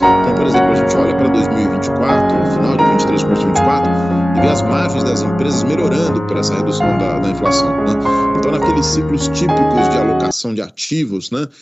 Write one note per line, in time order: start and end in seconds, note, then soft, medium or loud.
0.03 0.26 F#1 medium
0.03 0.26 F#2 medium
0.03 0.51 A#4 medium
0.03 0.51 F#5 medium
0.03 0.54 A#5 loud
0.27 0.47 C#3 medium
0.27 0.47 A#3 medium
0.27 0.48 C#4 medium
0.49 0.70 C#3 medium
0.49 0.70 A#3 medium
0.49 0.71 C#4 medium
0.54 1.71 F#4 medium
0.54 1.71 C#5 medium
0.54 1.75 F#5 medium
0.72 0.93 C#3 medium
0.72 0.93 A#3 medium
0.72 0.93 C#4 medium
0.95 1.15 C#3 medium
0.95 1.15 A#3 medium
0.95 1.16 C#4 medium
1.18 1.39 C#3 medium
1.18 1.39 A#3 medium
1.18 1.39 C#4 medium
1.40 1.61 C#3 medium
1.40 1.61 A#3 medium
1.40 1.62 C#4 medium
1.64 1.85 C#3 medium
1.64 1.85 A#3 medium
1.64 1.85 C#4 medium
1.87 2.07 C#3 medium
1.87 2.08 A#3 medium
1.87 2.08 C#4 medium
2.09 2.32 F#1 medium
2.09 2.32 F#2 medium
2.09 2.76 G#4 medium
2.09 2.76 D#5 medium
2.09 2.79 G#5 medium
2.33 2.54 D#3 medium
2.33 2.54 G#3 medium
2.33 2.54 C4 medium
2.56 2.77 D#3 medium
2.56 2.77 G#3 medium
2.56 2.77 C4 medium
2.79 3.02 D#3 medium
2.79 3.02 G#3 medium
2.79 3.02 C4 medium
2.79 3.52 A#4 medium
2.79 3.55 A#5 loud
3.05 3.28 D#3 medium
3.05 3.28 G#3 medium
3.05 3.28 C4 medium
3.31 3.54 D#3 medium
3.31 3.54 G#3 soft
3.31 3.54 C4 medium
3.55 3.82 F2 medium
3.55 4.36 G#4 medium
3.55 4.36 F5 medium
3.55 4.39 G#5 medium
3.83 4.08 F3 medium
3.83 4.08 G#3 soft
3.83 4.08 C#4 medium
4.10 4.36 F3 medium
4.10 4.37 G#3 soft
4.10 4.37 C#4 medium
4.37 4.67 G#1 medium
4.37 4.67 G#2 medium
4.37 6.03 F4 medium
4.37 6.03 C#5 medium
4.37 6.06 F5 medium
4.69 4.94 F3 soft
4.69 4.94 G#3 soft
4.69 4.94 C#4 soft
4.97 5.22 F3 soft
4.97 5.23 G#3 soft
4.97 5.23 C#4 medium
5.24 5.50 F3 soft
5.24 5.50 G#3 soft
5.24 5.50 C#4 medium
5.52 5.78 F3 soft
5.52 5.77 G#3 soft
5.52 5.78 C#4 medium
5.81 6.05 F3 medium
5.81 6.05 G#3 soft
5.81 6.05 C#4 soft
6.06 6.32 G#2 medium
6.34 6.57 D#3 soft
6.34 6.57 G#3 soft
6.34 6.57 C4 medium
6.59 6.79 D#3 soft
6.59 6.79 G#3 soft
6.59 6.79 C4 medium
6.80 8.61 A#1 medium
6.80 7.43 F4 medium
6.80 7.47 F5 medium
7.13 7.66 C#3 soft
7.45 7.95 C#4 medium
7.45 8.02 C#5 medium
7.45 8.06 C#6 medium
7.78 8.24 G#3 medium
8.05 8.53 C#4 medium
8.05 8.60 C5 medium
8.05 8.64 C6 medium
8.35 8.64 G#3 medium
8.62 10.31 D#2 medium
8.62 9.45 A#4 medium
8.62 9.49 A#5 medium
8.92 9.38 D#3 medium
9.21 9.67 C#4 medium
9.49 9.97 D#4 medium
9.49 9.77 G#4 medium
9.49 9.79 G#5 medium
9.77 10.26 C#4 medium
9.77 10.31 F#4 medium
9.77 10.31 F#5 medium
10.08 10.31 F#3 medium